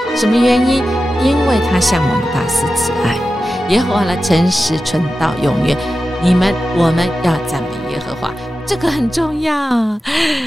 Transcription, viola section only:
X:1
M:12/8
L:1/8
Q:3/8=50
K:B
V:1 name="Viola section"
D F G =A2 B ^A2 G F2 G | D8- D3 z |]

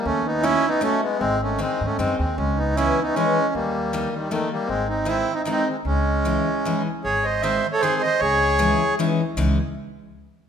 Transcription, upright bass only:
X:1
M:3/4
L:1/8
Q:"Swing" 1/4=155
K:C#m
V:1 name="Upright bass" clef=bass
D,,4 z2 | G,,,3 G,, F,, D,, | C,,4 z2 | D,,4 z2 |
G,,,4 z2 | C,,4 z2 | G,,,4 z2 | C,,4 z2 |
C,, z4 z |]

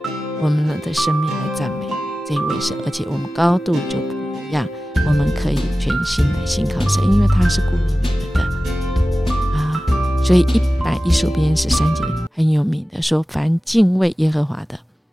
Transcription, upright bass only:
X:1
M:4/4
L:1/16
Q:1/4=98
K:F
V:1 name="Upright bass" clef=bass
z16 | z16 | F,,,6 A,,,2 F,,,4 G,,,2 G,,,2 | F,,,4- F,,, z F,,,4 F,,,4 z2 |
C,,6 E,,2 C,,4 D,,2 B,,,2 |]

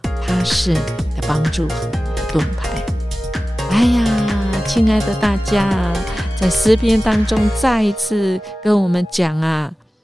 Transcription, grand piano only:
X:1
M:4/4
L:1/8
Q:1/4=127
K:Bbdor
V:1 name="Grand piano"
[ABdf] [ABdf]2 [ABde] z [ABdf] z [ABdf] | [Aceg] [Acea] z [Acef] z3 [Acdb] | [Acdf] [Acdf]2 [Acde] z [Acdf] z [Acdf] | [GBdf] [GBdg] z [GBde] z3 [ABdf] |
z8 |]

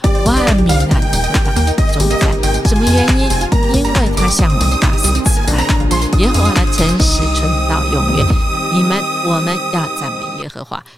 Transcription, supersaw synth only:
X:1
M:4/4
L:1/16
Q:1/4=138
K:Cm
V:1 name="Supersaw synth"
d2 z d2 z f z g6- g z | e2 z e2 z g z a6- a z | b2 z b2 z d' z e'6- e' z | a2 z b2 z c' z e'6- e' z |
e'16- | e'16 |]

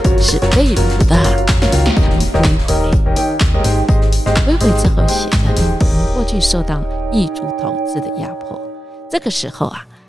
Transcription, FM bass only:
X:1
M:4/4
L:1/16
Q:"Swing 16ths" 1/4=125
K:Ebmix
V:1 name="FM bass" clef=bass
_G,,,2 z G,,,2 z G,,,2 z G,,,3 _G,, z D,, z | E,,,2 z E,,,2 z E,,,2 z E,,, z2 E,, z A,,, z | A,,,2 z A,,,2 z A,,,2 z A,,, z2 A,, z E,,, z | E,,,12 z4 |
z16 |]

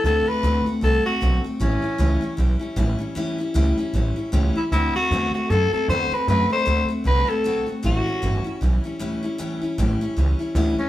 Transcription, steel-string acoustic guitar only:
X:1
M:4/4
L:1/8
Q:"Swing" 1/4=154
K:Amix
V:1 name="Steel-string acoustic guitar"
[D,A,=CF] [A,CF] [D,A,CF] [A,CF] [D,A,CF] [A,CF] [D,A,CF] [A,CF] | [A,,E,G,CE] [G,CE] [A,,E,G,CE] [G,CE] [E,G,CE] [G,CE] [A,,E,G,CE] [G,CE] | [A,,E,G,CE] [G,CE] [A,,E,G,CE] [G,CE] [E,G,CE] [G,CE] [A,,E,G,CE] [G,CE] | [D,A,=CF] [A,CF] [D,A,CF] [A,CF] [D,A,CF] [A,CF] [D,A,CF] [A,CF] |
[D,A,=CF] [A,CF] [D,A,CF] [A,CF] [D,A,CF] [A,CF] [D,A,CF] [A,CF] | [A,,E,G,CE] [G,CE] [A,,E,G,CE] [G,CE] [E,G,CE] [G,CE] [A,,E,G,CE] [G,CE] | [A,,E,G,CE] [G,CE] [A,,E,G,CE] [G,CE] [E,G,CE] [G,CE] [A,,E,G,CE] [G,CE] |]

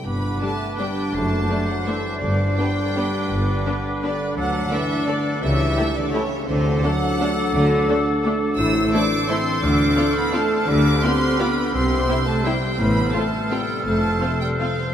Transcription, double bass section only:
X:1
M:3/4
L:1/8
Q:1/4=168
K:G
V:1 name="Double bass section" clef=bass
G,,,2 z4 | F,,,2 z4 | G,,,2 z4 | G,,,2 z4 |
D,,2 z4 | ^C,,2 z4 | D,,2 z4 | D,,2 z4 |
[K:Flyd] A,,,2 z4 | D,,2 z4 | D,,2 z4 | C,,2 z4 |
A,,,2 z4 | F,,,2 z4 |]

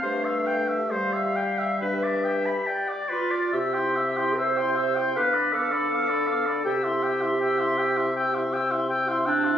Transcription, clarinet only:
X:1
M:4/4
L:1/8
Q:1/4=80
K:C
V:1 name="Clarinet"
G6- G F | G2 c2 B A3 | G6 z D |]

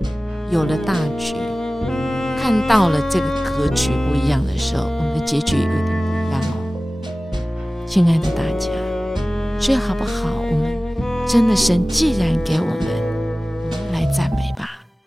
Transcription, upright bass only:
X:1
M:4/4
L:1/8
Q:"Swing" 1/4=66
K:Fphr
V:1 name="Upright bass" clef=bass
B,,,4 F,,,4 | C,,3 z F,,4 | B,,,2 =A,,,2 F,,,4 | =E,,,3 z =A,,,2- (3A,,, ^C,, =C,, |]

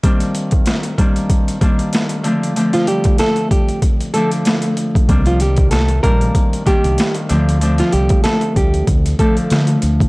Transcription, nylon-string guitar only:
X:1
M:4/4
L:1/16
Q:"Swing 16ths" 1/4=95
K:Cdor
V:1 name="Nylon-string guitar"
z16 | z [F,F] [G,G]2 [A,A]2 [G,G]2 z2 [A,A] z4 z | z [F,F] [G,G]2 [A,A]2 [B,B]4 [G,G]3 z3 | z [F,F] [G,G]2 [A,A]2 [G,G]2 z2 [A,A] z4 z |]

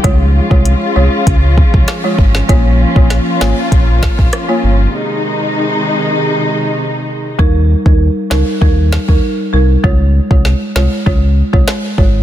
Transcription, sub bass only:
X:1
M:4/4
L:1/16
Q:1/4=98
K:Ebmix
V:1 name="Sub bass" clef=bass
D,,3 C,,2 z C,, z D,,3 C,, z2 A,,,2 | B,,,3 B,,,2 z A,,, z B,,,3 B,,, z2 G,,,2 | z16 | E,,3 E,,2 z D,, z E,,3 E,, z2 C,,2 |
D,,3 C,,2 z C,, z D,,3 C,, z2 A,,,2 |]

